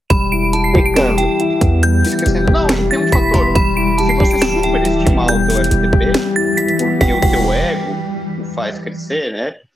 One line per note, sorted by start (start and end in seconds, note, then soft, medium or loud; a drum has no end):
0.10 0.72 E1 loud
0.10 3.52 E3 medium
0.10 0.95 G3 medium
0.10 6.97 G3 medium
0.10 6.97 G4 medium
0.10 0.51 B5 loud
0.10 0.26 E7 medium
0.10 kick loud
0.10 closed hi-hat medium
0.32 1.17 E4 medium
0.32 0.62 D7 medium
0.53 0.73 G4 medium
0.53 1.14 A5 medium
0.53 closed hi-hat medium
0.64 0.80 C7 medium
0.75 1.27 E1 loud
0.75 1.83 G4 loud
0.75 kick medium
0.86 0.94 D7 medium
0.96 1.81 G3 medium
0.96 1.79 E7 medium
0.96 finger snap loud
0.96 snare loud
0.96 closed hi-hat medium
1.18 1.39 E4 medium
1.18 1.38 G5 medium
1.18 closed hi-hat medium
1.40 2.03 E4 loud
1.40 closed hi-hat medium
1.61 2.03 E2 loud
1.61 2.69 B3 medium
1.61 kick medium
1.61 closed hi-hat medium
1.83 2.68 G3 medium
1.83 2.65 G6 loud
1.83 closed hi-hat medium
2.04 2.89 E4 medium
2.04 closed hi-hat soft
2.04 open hi-hat medium
2.12 closed hi-hat medium
2.19 closed hi-hat medium
2.26 2.47 E1 loud
2.26 2.46 G4 medium
2.26 closed hi-hat medium
2.48 2.89 E1 loud
2.48 3.55 G4 loud
2.48 kick loud
2.69 3.54 G3 medium
2.69 finger snap loud
2.69 snare loud
2.69 closed hi-hat medium
2.91 3.11 E4 medium
2.91 3.07 A6 medium
3.12 3.33 E1 loud
3.12 3.55 E4 medium
3.12 3.33 B5 medium
3.12 3.53 B6 medium
3.12 kick loud
3.12 closed hi-hat medium
3.34 3.55 E1 loud
3.34 3.56 B3 medium
3.34 3.54 C6 medium
3.34 kick medium
3.34 closed hi-hat medium
3.55 4.18 E1 loud
3.55 6.97 E3 medium
3.55 4.40 G3 medium
3.55 3.96 B5 loud
3.55 3.72 E7 medium
3.55 kick loud
3.55 closed hi-hat medium
3.77 4.62 E4 medium
3.77 4.07 D7 medium
3.98 4.19 G4 medium
3.98 4.59 A5 medium
3.98 closed hi-hat medium
4.09 4.26 C7 medium
4.20 5.03 D1 loud
4.20 5.28 G4 loud
4.20 kick medium
4.31 4.39 D7 medium
4.42 5.27 G3 medium
4.42 5.24 E7 medium
4.42 finger snap loud
4.42 snare loud
4.42 closed hi-hat medium
4.63 4.84 E4 medium
4.63 4.84 G5 medium
4.63 closed hi-hat medium
4.85 5.48 E4 loud
4.85 closed hi-hat medium
5.06 5.69 E1 loud
5.06 6.14 B3 medium
5.06 kick medium
5.06 closed hi-hat medium
5.28 6.13 G3 medium
5.28 6.11 G6 loud
5.28 closed hi-hat medium
5.50 6.34 E4 medium
5.50 closed hi-hat soft
5.50 open hi-hat medium
5.57 closed hi-hat medium
5.64 closed hi-hat medium
5.71 5.92 E1 loud
5.71 5.91 G4 medium
5.71 closed hi-hat loud
5.93 6.14 E1 loud
5.93 7.01 G4 loud
5.93 kick loud
6.14 6.99 G3 medium
6.14 finger snap medium
6.14 snare loud
6.14 closed hi-hat medium
6.36 6.56 E4 medium
6.36 6.52 A6 medium
6.57 6.99 E4 loud
6.57 6.98 B6 medium
6.57 closed hi-hat medium
6.68 closed hi-hat medium
6.79 6.99 B3 medium
6.79 closed hi-hat medium
7.01 7.13 E1 loud
7.01 7.13 G3 medium
7.01 7.13 B3 medium
7.01 7.13 E4 medium
7.01 7.13 F#4 loud
7.01 7.13 G5 medium
7.01 7.13 B6 medium
7.01 kick loud
7.01 snare medium
7.22 7.63 E1 loud
7.22 7.42 G3 medium
7.22 7.42 B3 medium
7.22 7.42 E4 medium
7.22 7.42 F#4 loud
7.22 7.42 G5 medium
7.22 7.43 B6 medium
7.22 kick loud
7.22 crash medium